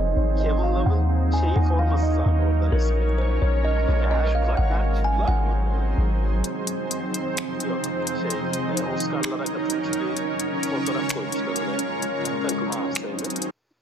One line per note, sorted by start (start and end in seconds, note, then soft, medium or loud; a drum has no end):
0.00 0.14 F1 loud
0.00 0.84 F3 medium
0.00 0.84 C4 medium
0.00 2.68 D#4 medium
0.00 0.84 G#4 medium
0.00 0.84 C5 medium
0.00 0.15 D#5 medium
0.16 0.83 G#1 loud
0.16 0.39 C#5 medium
0.40 0.62 D#5 medium
0.63 0.85 F5 medium
0.86 1.53 D#2 loud
0.86 2.70 F#3 medium
0.86 4.54 C#4 medium
0.86 2.70 A#4 medium
0.86 4.54 C#5 medium
0.86 1.30 F#5 loud
1.33 1.55 G#5 medium
1.56 2.23 D#2 loud
1.56 1.78 F#5 medium
1.79 2.01 F5 medium
2.03 2.25 D#5 medium
2.25 2.70 D#2 loud
2.72 3.39 A#1 loud
2.72 4.56 G#3 medium
2.72 4.56 F4 medium
2.72 4.56 A#4 medium
2.72 3.16 A#4 loud
3.18 3.41 C5 medium
3.42 3.86 A#1 loud
3.42 3.64 C#5 medium
3.65 3.87 D#5 medium
3.88 4.55 A#1 loud
3.88 4.10 C#5 medium
4.11 4.33 D#5 medium
4.35 4.57 F5 medium
4.57 5.25 G#1 loud
4.57 6.42 F#3 medium
4.57 6.42 C4 medium
4.57 6.42 D#4 medium
4.57 6.42 G#4 medium
4.57 6.42 C5 medium
4.57 5.01 F#5 loud
5.04 5.27 G#5 medium
5.28 5.95 G#1 loud
5.28 6.40 F#5 medium
5.98 6.42 G#1 loud
6.44 8.28 F3 medium
6.44 8.28 C4 medium
6.44 10.13 D#4 medium
6.44 8.28 G#4 medium
6.44 8.28 C5 medium
6.44 closed hi-hat medium
6.67 closed hi-hat medium
6.91 closed hi-hat medium
7.14 closed hi-hat medium
7.37 finger snap loud
7.37 closed hi-hat medium
7.60 closed hi-hat medium
7.84 closed hi-hat medium
8.07 closed hi-hat medium
8.30 10.15 F#3 medium
8.30 11.99 C#4 medium
8.30 11.99 A#4 medium
8.30 11.99 C#5 medium
8.30 closed hi-hat medium
8.53 closed hi-hat medium
8.77 closed hi-hat medium
9.00 closed hi-hat medium
9.23 finger snap loud
9.23 closed hi-hat medium
9.46 closed hi-hat medium
9.70 closed hi-hat medium
9.93 closed hi-hat medium
10.16 12.01 G#3 medium
10.16 12.01 F4 medium
10.16 closed hi-hat medium
10.40 closed hi-hat medium
10.63 closed hi-hat medium
10.86 closed hi-hat medium
11.09 finger snap loud
11.09 closed hi-hat medium
11.32 closed hi-hat medium
11.56 closed hi-hat medium
11.79 closed hi-hat medium
12.02 13.51 F#3 medium
12.02 13.51 C4 medium
12.02 13.51 D#4 medium
12.02 13.51 G#4 medium
12.02 13.51 C5 medium
12.02 closed hi-hat medium
12.25 closed hi-hat medium
12.49 closed hi-hat medium
12.72 closed hi-hat medium
12.95 finger snap loud
12.95 closed hi-hat medium
13.19 closed hi-hat medium
13.24 closed hi-hat medium
13.30 closed hi-hat medium
13.36 closed hi-hat medium
13.42 closed hi-hat medium